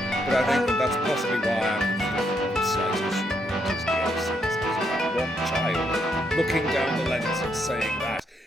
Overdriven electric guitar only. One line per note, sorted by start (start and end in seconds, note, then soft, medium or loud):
0.12 0.30 G3 medium
0.12 0.30 B3 medium
0.12 0.30 D4 medium
0.12 0.31 G4 medium
0.31 0.55 G3 medium
0.31 0.55 B3 medium
0.31 0.56 D4 medium
0.31 0.56 G4 medium
0.87 1.05 G3 medium
0.87 1.06 B3 medium
0.87 1.06 D4 medium
0.87 1.06 G4 loud
1.06 1.30 G3 medium
1.06 1.31 B3 medium
1.06 1.31 D4 medium
1.06 1.31 G4 medium
1.62 1.87 G3 medium
1.62 1.87 B3 medium
1.62 1.87 D4 medium
1.62 1.87 G4 medium
1.99 2.16 G3 medium
1.99 2.17 B3 medium
1.99 2.17 D4 medium
1.99 2.18 G4 medium
2.18 2.42 G3 medium
2.18 2.43 B3 medium
2.18 2.43 D4 medium
2.18 2.43 G4 medium
2.74 2.92 G3 medium
2.74 2.93 B3 medium
2.74 2.93 D4 loud
2.74 2.93 G4 medium
2.93 3.18 G3 medium
2.93 3.18 B3 medium
2.93 3.18 D4 medium
2.93 3.18 G4 medium
3.50 3.69 G3 medium
3.50 3.69 B3 medium
3.50 3.69 D4 medium
3.50 3.68 G4 medium
3.87 4.05 E3 medium
3.87 4.06 B3 medium
3.87 4.06 E4 medium
3.87 4.06 G4 medium
4.07 4.31 E3 medium
4.07 4.31 B3 medium
4.07 4.31 E4 medium
4.07 4.31 G4 loud
4.62 4.79 E3 medium
4.62 4.80 B3 medium
4.62 4.80 E4 medium
4.62 4.80 G4 medium
4.80 5.05 E3 medium
4.80 5.05 B3 medium
4.80 5.05 E4 medium
4.80 5.06 G4 medium
5.37 5.62 E3 medium
5.37 5.62 B3 medium
5.37 5.62 E4 medium
5.37 5.61 G4 loud
5.74 5.91 E3 medium
5.74 5.92 B3 medium
5.74 5.92 E4 medium
5.74 5.93 G4 loud
5.93 6.17 E3 medium
5.93 6.18 B3 medium
5.93 6.18 E4 medium
5.93 6.18 G4 medium
6.49 6.66 E3 medium
6.49 6.67 B3 medium
6.49 6.67 E4 medium
6.49 6.68 G4 loud
6.67 6.92 E3 medium
6.67 6.93 B3 medium
6.67 6.93 E4 medium
6.67 6.93 G4 medium
7.24 7.44 E3 medium
7.24 7.44 B3 medium
7.24 7.43 E4 medium
7.24 7.43 G4 loud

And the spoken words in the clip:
But I think Um, that that's possibly why I've sort of slight issue with Disney ever since, because of that one child looking down the lens and saying that,